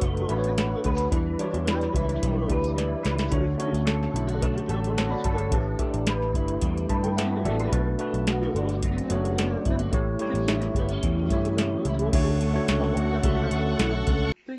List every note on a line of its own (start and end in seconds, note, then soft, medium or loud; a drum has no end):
0.00 0.24 F#1 medium
0.00 1.12 B2 medium
0.00 0.29 A3 medium
0.00 1.18 A3 medium
0.00 0.30 D4 medium
0.00 1.39 D4 medium
0.00 0.31 F#4 medium
0.00 0.56 F#4 medium
0.00 0.29 B4 medium
0.00 0.31 B4 medium
0.00 kick medium
0.00 closed hi-hat medium
0.17 closed hi-hat soft
0.29 0.74 A1 medium
0.29 1.02 A3 medium
0.29 1.02 D4 medium
0.29 1.03 F#4 medium
0.29 0.85 B4 medium
0.29 0.37 B4 medium
0.29 closed hi-hat medium
0.38 1.07 C#5 medium
0.44 closed hi-hat soft
0.57 1.18 F#4 medium
0.57 snare loud
0.57 closed hi-hat medium
0.84 1.07 D2 medium
0.84 1.67 B4 medium
0.84 kick medium
0.84 closed hi-hat medium
0.98 closed hi-hat soft
1.11 1.34 E2 medium
1.11 3.31 E3 medium
1.11 1.36 G3 medium
1.11 1.36 D4 medium
1.11 1.36 E4 medium
1.11 1.37 B4 medium
1.11 kick loud
1.11 closed hi-hat medium
1.39 2.36 G3 medium
1.39 2.36 D4 medium
1.39 3.59 D4 medium
1.39 2.37 E4 medium
1.39 2.37 C#5 medium
1.39 closed hi-hat medium
1.54 1.87 E2 medium
1.54 closed hi-hat soft
1.67 2.50 B4 medium
1.67 snare loud
1.67 closed hi-hat medium
1.81 snare soft
1.81 closed hi-hat soft
1.94 2.17 C#2 medium
1.94 2.77 E4 medium
1.94 kick medium
1.94 closed hi-hat medium
2.09 closed hi-hat soft
2.22 2.45 B1 medium
2.22 3.38 G3 medium
2.22 kick medium
2.22 closed hi-hat medium
2.48 2.94 D2 medium
2.48 3.22 G3 medium
2.48 3.22 D4 medium
2.48 3.22 E4 medium
2.48 3.23 G4 medium
2.48 3.02 B4 medium
2.48 kick medium
2.48 closed hi-hat medium
2.64 closed hi-hat soft
2.78 3.38 E4 medium
2.78 3.29 D5 medium
2.78 snare soft
2.78 closed hi-hat medium
3.03 3.27 C#2 medium
3.03 3.37 B4 medium
3.03 snare medium
3.03 closed hi-hat medium
3.18 snare medium
3.18 closed hi-hat soft
3.30 3.54 D2 medium
3.30 6.38 D3 medium
3.30 3.56 A3 medium
3.30 3.56 D4 medium
3.30 3.56 F#4 medium
3.30 3.57 C#5 medium
3.30 kick medium
3.30 closed hi-hat medium
3.58 4.56 A3 medium
3.58 5.58 C#4 medium
3.58 4.56 D4 medium
3.58 4.56 F#4 medium
3.58 4.57 C#5 medium
3.58 closed hi-hat medium
3.73 4.06 D2 medium
3.73 closed hi-hat soft
3.85 4.69 A4 medium
3.85 snare loud
3.85 closed hi-hat medium
4.03 snare soft
4.14 4.58 B1 medium
4.14 4.27 E4 soft
4.14 closed hi-hat medium
4.27 4.96 F#4 soft
4.27 closed hi-hat soft
4.42 6.11 A3 medium
4.42 kick medium
4.42 closed hi-hat medium
4.58 closed hi-hat soft
4.69 5.13 A1 medium
4.69 5.24 A4 medium
4.69 closed hi-hat medium
4.84 closed hi-hat soft
4.97 5.58 F#4 medium
4.97 5.11 C#5 medium
4.97 5.11 A5 medium
4.97 snare medium
4.97 closed hi-hat medium
5.11 5.37 D5 medium
5.11 5.37 B5 medium
5.24 5.52 G1 medium
5.24 6.08 A4 medium
5.24 kick medium
5.24 closed hi-hat medium
5.38 5.65 C#5 medium
5.38 5.65 A5 medium
5.38 closed hi-hat soft
5.51 5.74 A1 medium
5.51 7.72 A2 medium
5.51 5.76 A3 medium
5.51 5.77 D4 medium
5.51 5.77 G4 medium
5.51 5.77 B4 medium
5.51 kick loud
5.51 closed hi-hat medium
5.79 6.76 A3 medium
5.79 6.77 D4 medium
5.79 8.56 D4 medium
5.79 6.77 G4 medium
5.79 6.77 A4 medium
5.79 kick medium
5.79 closed hi-hat medium
5.94 6.34 A1 medium
5.94 closed hi-hat soft
6.07 6.89 B4 medium
6.07 snare loud
6.07 closed hi-hat medium
6.22 snare soft
6.34 6.56 G1 medium
6.34 7.16 E4 medium
6.34 kick medium
6.34 closed hi-hat medium
6.48 closed hi-hat soft
6.61 6.84 E2 medium
6.61 7.78 G3 medium
6.61 kick medium
6.61 closed hi-hat medium
6.78 closed hi-hat soft
6.89 7.46 G2 medium
6.89 7.44 B4 medium
6.89 7.03 A5 medium
6.89 kick medium
6.89 closed hi-hat medium
7.04 7.16 G5 medium
7.04 closed hi-hat soft
7.17 7.44 D4 medium
7.17 7.78 E4 medium
7.17 7.44 B4 medium
7.17 7.43 F#5 medium
7.17 snare medium
7.17 closed hi-hat medium
7.45 7.67 A1 medium
7.45 7.59 F#4 medium
7.45 7.60 A4 medium
7.45 7.58 D5 medium
7.45 7.71 E5 medium
7.45 closed hi-hat medium
7.60 7.71 D4 medium
7.60 7.79 B4 soft
7.60 7.72 B4 medium
7.60 closed hi-hat soft
7.72 7.95 B1 loud
7.72 9.93 B2 medium
7.72 7.96 A3 medium
7.72 7.97 D4 medium
7.72 7.97 F#4 medium
7.72 7.97 B4 medium
7.72 kick loud
7.72 closed hi-hat medium
7.98 8.96 A3 medium
7.98 10.22 A3 medium
7.98 8.97 D4 medium
7.98 8.97 F#4 medium
7.98 8.98 B4 medium
7.98 closed hi-hat medium
8.14 8.47 B1 medium
8.14 closed hi-hat soft
8.27 9.10 F#4 medium
8.27 snare loud
8.27 closed hi-hat medium
8.43 snare soft
8.55 8.99 G1 medium
8.55 9.37 D4 soft
8.55 closed hi-hat medium
8.69 closed hi-hat soft
8.83 9.99 F#3 medium
8.83 kick medium
8.83 closed hi-hat medium
8.98 closed hi-hat soft
9.09 9.55 F#1 medium
9.09 9.83 A3 medium
9.09 9.17 C#4 medium
9.09 9.66 F#4 medium
9.09 9.84 F#4 medium
9.09 9.84 C#5 medium
9.09 closed hi-hat medium
9.17 9.86 D4 medium
9.25 closed hi-hat soft
9.38 9.99 D4 medium
9.38 snare medium
9.38 closed hi-hat medium
9.65 9.88 G1 medium
9.65 9.79 E4 medium
9.65 kick medium
9.65 closed hi-hat medium
9.79 9.98 F#4 medium
9.79 closed hi-hat soft
9.92 10.15 A1 loud
9.92 12.14 A2 medium
9.92 10.17 A3 medium
9.92 10.17 E4 medium
9.92 10.18 G4 medium
9.92 10.18 C#5 medium
9.92 kick loud
9.92 closed hi-hat medium
10.19 12.20 G3 medium
10.19 11.17 A3 medium
10.19 11.18 E4 medium
10.19 11.18 G4 medium
10.19 11.18 C#5 medium
10.19 closed hi-hat medium
10.34 10.67 A1 medium
10.34 closed hi-hat soft
10.48 11.31 E4 medium
10.48 snare loud
10.48 closed hi-hat medium
10.62 snare soft
10.62 closed hi-hat soft
10.75 10.97 G1 medium
10.75 10.91 B3 medium
10.75 kick medium
10.75 closed hi-hat medium
10.89 11.58 C#4 soft
10.89 closed hi-hat soft
11.03 11.31 E2 medium
11.03 12.14 E3 medium
11.03 kick medium
11.03 closed hi-hat medium
11.30 11.75 G2 medium
11.30 12.04 A3 medium
11.30 12.04 E4 medium
11.30 11.85 E4 medium
11.30 12.04 G4 medium
11.30 12.05 C#5 medium
11.30 kick medium
11.30 closed hi-hat medium
11.45 closed hi-hat soft
11.58 12.68 C#4 medium
11.58 snare medium
11.58 closed hi-hat medium
11.85 12.08 C#2 medium
11.85 12.19 E4 medium
11.85 closed hi-hat medium
11.99 closed hi-hat soft
12.12 12.58 D2 loud
12.12 14.32 D3 medium
12.12 12.50 A3 medium
12.12 12.50 D4 medium
12.12 12.50 F#4 medium
12.12 14.32 A4 medium
12.12 12.51 C#5 medium
12.12 14.32 F#5 medium
12.12 14.32 C#6 medium
12.12 kick loud
12.12 closed hi-hat medium
12.12 crash medium
12.41 13.23 A3 medium
12.41 closed hi-hat medium
12.54 13.15 A3 medium
12.54 13.16 D4 medium
12.54 13.16 F#4 medium
12.54 13.16 C#5 medium
12.68 12.91 C#2 medium
12.68 13.51 C#4 medium
12.68 snare loud
12.68 closed hi-hat medium
12.84 snare soft
12.96 13.18 D2 medium
12.96 13.79 F#4 medium
12.96 closed hi-hat medium
13.23 13.46 C#2 medium
13.23 14.21 A3 medium
13.23 14.32 A3 medium
13.23 14.21 D4 medium
13.23 14.22 F#4 medium
13.23 14.22 E5 medium
13.23 kick medium
13.23 closed hi-hat medium
13.51 13.74 D2 loud
13.51 14.06 C#4 medium
13.51 closed hi-hat medium
13.79 14.01 B1 medium
13.79 13.92 E4 medium
13.79 snare loud
13.79 closed hi-hat medium
13.92 14.32 F#4 medium
14.07 14.29 C#2 medium
14.07 14.32 C#4 medium
14.07 kick medium
14.07 closed hi-hat medium